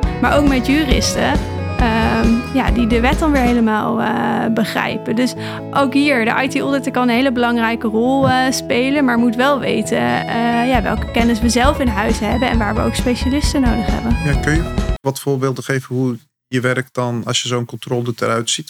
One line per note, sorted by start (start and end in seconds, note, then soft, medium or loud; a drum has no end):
0.01 0.80 B1 loud
0.01 1.76 B1 medium
0.01 0.45 B2 medium
0.01 1.76 B2 medium
0.01 0.46 D#3 medium
0.01 0.24 D#3 medium
0.01 0.46 F#3 medium
0.01 0.18 F#3 loud
0.01 0.47 B3 medium
0.01 0.17 B3 medium
0.01 0.47 C#4 medium
0.01 0.17 C#4 medium
0.01 0.47 D#4 medium
0.01 0.18 D#4 medium
0.01 0.23 F#4 medium
0.01 0.47 F#4 medium
0.01 0.18 B4 loud
0.01 kick loud
0.01 floor tom loud
0.01 tambourine soft
0.15 0.57 B4 medium
0.25 0.93 D#3 medium
0.25 0.39 F#3 medium
0.25 0.39 B3 medium
0.25 0.39 C#4 medium
0.25 0.39 D#4 medium
0.25 0.93 F#4 medium
0.25 0.39 B4 medium
0.25 0.46 C#5 medium
0.25 floor tom medium
0.25 tambourine medium
0.36 0.80 D#5 medium
0.36 floor tom medium
0.46 0.91 B2 medium
0.46 0.91 D#3 medium
0.46 0.61 F#3 medium
0.46 0.89 F#3 medium
0.46 0.61 B3 medium
0.46 0.91 B3 medium
0.46 0.61 C#4 medium
0.46 0.92 C#4 medium
0.46 0.61 D#4 medium
0.46 0.92 F#4 medium
0.46 0.61 B4 medium
0.46 0.90 C#5 medium
0.46 kick loud
0.46 snare loud
0.46 tambourine medium
0.58 0.79 B4 medium
0.69 0.83 F#3 medium
0.69 0.83 B3 medium
0.69 0.83 C#4 medium
0.69 1.13 D#4 medium
0.69 0.83 D#4 medium
0.69 0.83 C#5 medium
0.69 tambourine medium
0.80 1.24 B4 medium
0.90 1.10 F#2 medium
0.90 1.13 F#3 medium
0.90 1.05 F#3 medium
0.90 1.36 F#3 loud
0.90 1.05 B3 medium
0.90 1.13 B3 medium
0.90 1.05 C#4 medium
0.90 1.12 C#4 medium
0.90 1.05 D#4 medium
0.90 1.11 F#4 medium
0.90 1.05 B4 medium
0.90 1.37 C#5 loud
0.90 1.13 C#5 medium
0.90 kick loud
0.90 floor tom loud
0.90 tambourine medium
1.03 1.47 D#5 loud
1.12 1.71 F#2 loud
1.12 1.27 F#3 medium
1.12 1.35 F#3 soft
1.12 1.27 B3 medium
1.12 1.35 B3 soft
1.12 1.35 C#4 medium
1.12 1.27 C#4 medium
1.12 1.28 D#4 loud
1.12 1.35 F#4 medium
1.12 1.28 B4 loud
1.12 1.56 C#5 medium
1.12 tambourine medium
1.25 1.46 B4 medium
1.35 1.57 B2 loud
1.35 1.57 D#3 medium
1.35 1.50 F#3 loud
1.35 1.60 F#3 medium
1.35 1.58 F#3 loud
1.35 1.50 B3 medium
1.35 1.58 B3 loud
1.35 1.50 C#4 loud
1.35 1.57 C#4 loud
1.35 1.50 D#4 medium
1.35 1.80 D#4 medium
1.35 1.56 F#4 loud
1.35 1.59 A4 medium
1.35 1.50 B4 loud
1.35 kick loud
1.35 snare loud
1.35 tambourine loud
1.47 1.80 B4 medium
1.58 3.13 E3 medium
1.58 1.72 F#3 medium
1.58 1.80 F#3 soft
1.58 1.72 B3 medium
1.58 1.80 B3 soft
1.58 1.72 C#4 medium
1.58 1.80 C#4 soft
1.58 1.72 D#4 medium
1.58 1.80 F#4 medium
1.58 3.13 G#4 loud
1.58 1.72 G#4 medium
1.58 1.80 C#5 medium
1.58 tambourine soft
1.69 1.80 D#5 medium
1.79 2.57 E2 loud
1.79 3.54 E2 medium
1.79 2.23 E3 medium
1.79 3.54 E3 medium
1.79 2.23 G#3 medium
1.79 1.94 G#3 medium
1.79 1.94 B3 medium
1.79 2.24 B3 medium
1.79 1.94 C#4 medium
1.79 2.24 C#4 medium
1.79 2.24 E4 medium
1.79 1.94 E4 medium
1.79 2.25 G#4 medium
1.79 1.94 B4 loud
1.79 kick loud
1.79 floor tom loud
1.79 tambourine soft
1.91 2.33 G#4 medium
2.02 2.16 G#3 medium
2.02 2.16 B3 medium
2.02 2.16 C#4 medium
2.02 2.16 E4 medium
2.02 2.16 B4 medium
2.02 2.22 C#5 medium
2.02 floor tom medium
2.02 tambourine medium
2.13 2.57 E5 loud
2.24 2.68 E3 medium
2.24 2.38 G#3 medium
2.24 2.66 G#3 medium
2.24 2.38 B3 medium
2.24 2.67 B3 medium
2.24 2.38 C#4 medium
2.24 2.68 C#4 medium
2.24 2.38 E4 medium
2.24 2.38 G#4 medium
2.24 2.69 G#4 medium
2.24 2.67 C#5 medium
2.24 kick loud
2.24 snare loud
2.24 tambourine medium
2.34 2.56 G#4 medium
2.46 2.60 G#3 medium
2.46 2.60 B3 medium
2.46 2.60 C#4 medium
2.46 2.90 E4 medium
2.46 2.60 E4 medium
2.46 2.60 B4 medium
2.46 tambourine medium
2.58 3.00 G#4 medium
2.67 2.87 B1 loud
2.67 2.82 G#3 medium
2.67 2.90 G#3 medium
2.67 2.82 B3 medium
2.67 2.90 B3 medium
2.67 2.82 C#4 medium
2.67 2.90 C#4 medium
2.67 2.82 E4 medium
2.67 2.82 G#4 loud
2.67 2.88 G#4 medium
2.67 2.88 C#5 medium
2.67 kick loud
2.67 floor tom loud
2.67 tambourine medium
2.79 3.23 E5 loud
2.89 3.49 B1 loud
2.89 3.05 G#3 loud
2.89 3.05 B3 loud
2.89 3.13 B3 medium
2.89 3.05 C#4 loud
2.89 3.13 C#4 medium
2.89 3.05 E4 loud
2.89 3.12 G#4 medium
2.89 3.05 B4 loud
2.89 3.34 C#5 medium
2.89 tambourine medium
3.01 3.23 G#4 medium
3.12 3.35 E3 medium
3.12 3.26 G#3 loud
3.12 3.35 G#3 loud
3.12 3.26 B3 loud
3.12 3.35 B3 loud
3.12 3.26 C#4 loud
3.12 3.35 C#4 loud
3.12 3.26 E4 medium
3.12 3.57 E4 medium
3.12 3.33 G#4 loud
3.12 3.27 B4 loud
3.12 kick loud
3.12 snare loud
3.12 tambourine loud
3.24 3.57 G#4 medium
3.34 3.49 G#3 medium
3.34 3.49 B3 medium
3.34 3.59 B3 soft
3.34 3.49 C#4 medium
3.34 3.58 C#4 medium
3.34 3.49 E4 medium
3.34 3.49 F#4 medium
3.34 3.57 G#4 medium
3.34 3.57 C#5 medium
3.34 snare medium
3.34 tambourine soft
3.45 3.57 E5 medium
3.45 snare medium
3.56 5.33 A2 soft
3.56 4.01 A4 soft
3.79 5.33 C#4 soft
4.02 4.90 A4 soft
4.24 4.68 E4 soft
4.46 6.25 E3 soft
4.68 5.13 E4 soft
4.91 5.33 A4 medium
5.14 6.04 E4 soft
5.36 7.13 A2 soft
5.36 5.80 A4 soft
5.59 7.13 C#4 soft
5.81 6.69 A4 soft
6.04 6.48 E4 soft
6.26 8.04 E3 soft
6.48 6.94 E4 soft
6.71 7.13 A4 soft
6.94 7.83 E4 soft
7.15 8.94 E2 medium
7.15 7.60 G#4 medium
7.38 9.18 B3 soft
7.61 8.49 G#4 soft
7.83 8.28 E4 soft
8.05 9.83 E3 medium
8.28 8.73 E4 medium
8.51 8.93 G#4 medium
8.73 9.63 E4 soft
8.95 10.75 E2 medium
8.95 9.39 G#4 medium
9.18 10.73 B3 medium
9.41 10.29 G#4 soft
9.64 10.07 E4 soft
9.85 12.54 E3 medium
10.08 10.51 E4 soft
10.08 10.54 F#5 medium
10.30 10.72 G#4 soft
10.53 10.72 E4 medium
10.53 10.76 G#5 medium
10.74 11.33 A1 medium
10.74 11.19 C#4 medium
10.74 10.98 F#5 medium
10.74 kick soft
10.74 floor tom medium
10.85 11.29 A4 medium
10.96 11.07 B4 medium
10.96 11.43 E5 medium
10.96 floor tom medium
11.08 11.53 C#5 medium
11.19 11.63 B4 medium
11.19 kick soft
11.19 snare medium
11.19 floor tom medium
11.31 11.51 A4 medium
11.41 11.61 E2 medium
11.41 11.87 C#4 medium
11.41 11.65 G#5 medium
11.41 floor tom medium
11.52 11.75 A4 medium
11.64 12.43 E2 medium
11.64 11.85 B4 medium
11.64 kick soft
11.64 floor tom medium
11.75 12.20 C#5 medium
11.87 12.30 B4 medium
11.87 12.33 A5 medium
11.87 floor tom medium
11.98 12.19 A4 medium
12.09 12.52 C#4 medium
12.09 kick medium
12.09 snare medium
12.09 floor tom medium
12.20 12.64 A4 medium
12.31 12.74 B4 medium
12.31 12.56 B5 medium
12.31 floor tom medium
12.42 12.86 C#5 medium
12.53 13.13 A1 medium
12.53 12.99 C#4 medium
12.53 12.77 A5 medium
12.53 kick medium
12.53 floor tom medium
12.65 13.09 A4 medium
12.76 12.97 B4 medium
12.76 13.23 G#5 medium
12.76 floor tom medium
12.87 13.32 C#5 medium
12.98 13.42 B4 medium
12.98 kick medium
12.98 snare medium
12.98 floor tom medium
13.10 13.31 A4 medium
13.21 13.41 E2 medium
13.21 13.66 C#4 medium
13.21 13.44 B5 medium
13.21 floor tom medium
13.32 13.75 A4 medium
13.44 14.22 E2 medium
13.44 13.64 B4 medium
13.44 kick medium
13.44 floor tom medium
13.54 13.99 C#5 medium
13.66 14.08 C#3 medium
13.66 14.09 B4 medium
13.66 14.08 F#5 medium
13.66 kick medium
13.66 floor tom medium
13.77 13.98 A4 medium
13.88 14.32 C#4 medium
13.88 kick medium
13.88 snare loud
13.88 floor tom medium
13.99 14.33 A4 medium
14.10 14.34 E3 medium
14.10 14.33 B4 medium
14.10 14.36 G#5 loud
14.10 kick medium
14.10 floor tom medium
14.21 14.33 C#5 medium
14.33 14.92 E1 medium
14.33 14.96 E2 medium
14.33 14.50 B2 medium
14.33 14.77 E3 medium
14.33 14.96 E3 medium
14.33 14.48 G#3 medium
14.33 14.76 G#3 medium
14.33 14.78 B3 medium
14.33 14.78 E4 medium
14.33 14.48 E4 medium
14.33 14.79 E4 medium
14.33 14.48 F#4 medium
14.33 14.78 F#4 medium
14.33 14.48 B4 loud
14.33 14.49 F#5 medium
14.33 kick medium
14.33 floor tom medium
14.44 14.87 F#4 medium
14.48 14.57 D#3 soft
14.48 14.58 F#5 medium
14.55 14.96 B2 medium
14.55 14.70 G#3 medium
14.55 14.70 E4 medium
14.55 14.70 F#4 medium
14.55 14.75 G#4 medium
14.55 14.70 G#4 medium
14.55 14.96 E5 medium
14.55 kick medium
14.55 floor tom medium
14.55 tambourine medium
14.66 14.96 E5 loud
14.76 14.96 E3 medium
14.76 14.92 G#3 medium
14.76 14.96 G#3 medium
14.76 14.96 B3 medium
14.76 14.92 E4 medium
14.76 14.96 E4 medium
14.76 14.92 F#4 medium
14.76 14.96 F#4 medium
14.76 14.96 G#4 medium
14.76 14.92 C#5 medium
14.76 kick medium
14.76 snare loud
14.76 floor tom medium
14.76 tambourine medium
14.88 14.96 F#4 medium
14.88 kick medium